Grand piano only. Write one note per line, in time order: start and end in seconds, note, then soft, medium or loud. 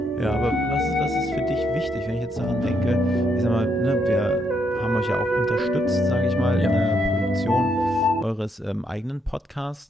0.00 0.20 B1 soft
0.00 0.28 F#2 soft
0.00 0.28 B3 soft
0.00 0.29 D4 soft
0.00 0.29 F#4 soft
0.00 0.29 B4 soft
0.24 2.34 C#2 soft
0.52 0.95 C#3 soft
0.80 1.22 A#3 soft
1.06 1.48 E4 soft
1.32 1.74 F#4 soft
1.58 2.01 A#4 soft
1.84 2.27 E5 soft
2.11 2.38 A#4 soft
2.36 6.59 B1 soft
2.64 3.07 F#2 soft
2.89 3.32 B3 soft
3.15 3.58 F#4 soft
3.42 3.85 B4 soft
3.68 4.12 F#4 soft
3.94 4.38 B4 soft
4.21 4.66 F#4 soft
4.49 4.93 B4 soft
4.77 5.21 F#4 soft
5.04 5.48 B4 soft
5.32 5.74 F#4 soft
5.59 6.01 B3 soft
5.85 6.27 F#2 soft
6.11 6.53 B3 soft
6.37 6.64 F#2 soft
6.65 8.22 G2 soft
6.92 7.38 G3 soft
7.21 7.66 B3 soft
7.50 7.92 E4 soft
7.77 8.19 B4 soft
8.02 8.22 E4 soft